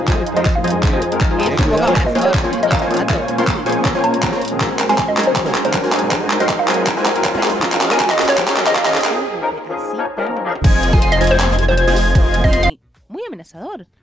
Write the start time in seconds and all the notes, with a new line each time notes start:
Already playing: F2 F3 D#4 G#4, riser
0.07 F3 G#3 C4 D#4 F4 G#4 C5 D#5 G#5, kick, clap, closed hi-hat
0.27 closed hi-hat
0.35 F3 G#3 C4 D#4 F4 A#4 C5 D#5 C6, closed hi-hat
0.45 D#5, kick, clap, closed hi-hat
0.55 F5
0.63 F3 G#3 C4 D#4 F4 G#4 C5 D#5 G#5, closed hi-hat
0.68 closed hi-hat
0.70 closed hi-hat
0.83 kick, clap, closed hi-hat
0.92 F3 G#3 C4 D#4 F4 C5 D#5 G#5
1.02 closed hi-hat
1.11 F3 G#3 C4 D#4 A#4, closed hi-hat
1.21 kick, clap, closed hi-hat
1.31 F3 F4 C5 D#5 G#5
1.39 F3 G#3 C4 D#4 G#4, closed hi-hat
1.43 closed hi-hat
1.46 closed hi-hat
1.57 A#2 F3 G#3 A#3 C4 C#4 F4 G#4 A#4 C5 C#5 G#5, kick, clap, closed hi-hat
1.77 closed hi-hat
1.86 F3 A#3 C4 C#4 F4 A#4 C5 C#5 G#5 C6, closed hi-hat
1.96 G#5, kick, clap, closed hi-hat
2.06 D#5
2.14 F3 A#3 C4 C#4 F4 G#4 C5 C#5 G#5, closed hi-hat
2.19 closed hi-hat
2.21 C#5, closed hi-hat
2.34 kick, clap, closed hi-hat
2.43 F3 A#3 C4 C#4 F4 C5 C#5 G#5
2.53 closed hi-hat
2.62 F3 A#3 C4 C#4 A#4 D#5, closed hi-hat
2.72 F5, kick, clap, closed hi-hat
2.82 A#3 F4 C5 C#5 D#5 G#5
2.90 F3 A#3 C4 C#4 G#4, closed hi-hat
2.94 closed hi-hat
2.97 closed hi-hat
3.08 F3 A#3 C4 C#4 F4 G#4 C5 C#5 F5 G#5, kick, clap, closed hi-hat
3.28 closed hi-hat
3.37 F3 A#3 C4 C#4 F4 A#4 C5 C#5 C6, closed hi-hat
3.47 kick, clap, closed hi-hat
3.65 F3 A#3 C4 C#4 F4 G#4 C5 C#5 G#5, closed hi-hat
3.69 closed hi-hat
3.72 closed hi-hat
3.85 kick, clap, closed hi-hat
3.94 F3 A#3 C4 C#4 F4 C5 C#5 G#5
4.04 A#5, closed hi-hat
4.14 closed hi-hat
4.22 F3 A#3 C4 C#4 F4 G#4 C5 C#5 A#5, kick, clap, closed hi-hat
4.33 A#3 F4 C5 C#5 A#5
4.42 closed hi-hat
4.45 closed hi-hat
4.48 F3 A#3 C4, closed hi-hat
4.52 C#4 G#4
4.59 G#2 F#3 G#3 A#3 C4 D#4 F#4 G#4 A#4 C5 G#5, kick, clap, closed hi-hat
4.79 clap, closed hi-hat
4.88 F#3 G#3 A#3 C4 D#4 F#4 A#4 C5 G#5 C6, closed hi-hat
4.98 G#5, kick, clap, closed hi-hat
5.08 D#5
5.16 F#3 G#3 A#3 C4 D#4 F#4 G#4 A#4 C5 G#5, clap, closed hi-hat
5.20 closed hi-hat
5.23 C5, closed hi-hat
5.36 kick, clap, closed hi-hat
5.45 F#3 G#3 A#3 C4 D#4 F#4 A#4 C5 G#5
5.55 clap, closed hi-hat
5.64 F#3 A#3 C4 D#4 A#4 C5, closed hi-hat
5.74 kick, clap, closed hi-hat
5.84 G#3 F#4 A#4 C5 G#5
5.91 F#3 A#3 C4 D#4 G#4, clap, closed hi-hat
5.96 closed hi-hat
5.99 closed hi-hat
6.10 F#3 G#3 A#3 C4 D#4 F#4 G#4 A#4 C5 G#5, kick, clap, closed hi-hat
6.30 clap, closed hi-hat
6.39 F#3 G#3 A#3 C4 D#4 F#4 A#4 C5 D#5 C6, closed hi-hat
6.49 D#5, kick, clap, closed hi-hat
6.59 F5
6.67 F#3 G#3 A#3 C4 D#4 F#4 G#4 A#4 C5 G#5, clap, closed hi-hat
6.71 closed hi-hat
6.74 closed hi-hat
6.87 kick, clap, closed hi-hat
6.96 F#3 G#3 A#3 C4 D#4 F#4 A#4 C5 G#5
7.06 clap, closed hi-hat
7.15 F#3 A#3 C4 D#4 A#4, closed hi-hat
7.24 kick, clap, closed hi-hat
7.35 G#3 F#4 A#4 C5 G#5
7.42 F#3 A#3 C4 D#4 G#4, clap, closed hi-hat
7.47 closed hi-hat
7.50 closed hi-hat
7.61 C#3 F3 A#3 C#4 D#4 F4 G#4 A#4 D#5 F5, kick, clap, closed hi-hat
7.72 clap
7.81 clap, closed hi-hat
7.90 F3 A#3 C#4 D#4 G#4 A#4 D#5 G#5 A#5, clap, closed hi-hat
8.00 G#5, kick, clap, closed hi-hat
8.10 D#5, clap
8.18 F3 A#3 C#4 D#4 G#4 A#4 D#5 F5, clap, closed hi-hat
8.22 closed hi-hat
8.25 C#5, clap, closed hi-hat
8.38 kick, clap, closed hi-hat
8.47 F3 A#3 C#4 D#4 G#4 A#4 C#5 D#5 F5, clap
8.57 clap, closed hi-hat
8.66 F3 A#3 C#4 D#4 A#4 D#5, clap, closed hi-hat
8.75 F5, kick, clap, closed hi-hat
8.86 C#4 G#4 A#4 D#5 F5, clap
8.93 F3 A#3 C#4 D#4 G#4, clap, closed hi-hat
8.98 closed hi-hat
9.01 clap, closed hi-hat
9.12 F3 A#3 C#4 D#4 G#4
9.41 F3 A#3 C#4 D#4 A#4
9.69 F3 A#3 C#4 D#4 G#4
9.98 F3 A#3 C#4 D#4 C#5
10.17 F3 A#3 C#4 D#4 A#4
10.27 high tom
10.37 high tom
10.44 F3 A#3 C#4 D#4 G#4
10.55 mid tom
10.64 F1 F3 F4 C5 D#5 G#5 G#6, kick, closed hi-hat, crash
10.83 closed hi-hat
10.93 F1 F3 F4 C5 D#5 G#5 C6 C7, kick
11.02 G#5, closed hi-hat
11.12 D#5, closed hi-hat
11.21 F1 F3 F4 C5 D#5 G#5 G#6, closed hi-hat
11.24 closed hi-hat
11.27 C5, closed hi-hat
11.40 clap, closed hi-hat
11.50 F1 F3 F4 C5 D#5 G#5 G#6
11.59 closed hi-hat
11.68 C5
11.77 C5, closed hi-hat
11.87 F1 F3 F4 C5 D#5 G#5 G#6
11.96 open hi-hat
12.15 F1 F3 F4 C5 D#5 G#5, kick, closed hi-hat
12.34 closed hi-hat
12.44 F1 F3 F4 C5 D#5 C6 C7, kick
12.53 D#5, closed hi-hat
12.63 F5, closed hi-hat